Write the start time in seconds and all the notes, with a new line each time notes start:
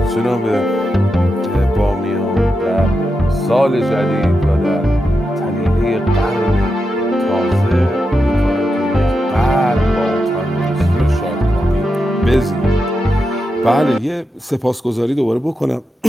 Already playing: G3 A#3 F4 A4
0.11 G3 A#3 F4 A4
0.53 C4
0.70 G3 A#3 F4 A4
0.94 G2
1.13 F2 C4
1.35 C4
1.55 C2
1.76 G1
2.36 G1 A#3
2.58 A#3
2.77 F1 D3 G3 A3 F4
3.19 F1
3.40 D3 G3 A3 F4
3.81 C4
4.00 D3 G3 A3 F4
4.23 F2
4.42 D2
4.64 D4
4.83 A1 D4
5.05 F1
5.66 F1
6.06 G1 G3 A#3 F4 A4
6.48 G1
6.69 G3 A#3 F4 A4
7.11 C4
7.29 G3 A#3 F4 A4
7.52 G2
7.71 F2 C4
7.93 C4
8.12 C2 D4
8.34 G1
8.94 G1 C4
9.34 F1 D3 G3 A3 F4
9.76 F1 A3
9.97 D3 G3 A3 F4
10.57 D3 G3 A3 F4
10.80 F2
11.00 D2
11.41 A1
11.63 F1
11.81 G3
12.23 F1
12.63 G1 G3 A#3 F4 A4
13.05 G1
13.26 G3 A#3 F4 A4
13.67 C4
13.85 G3 A#3 F4 A4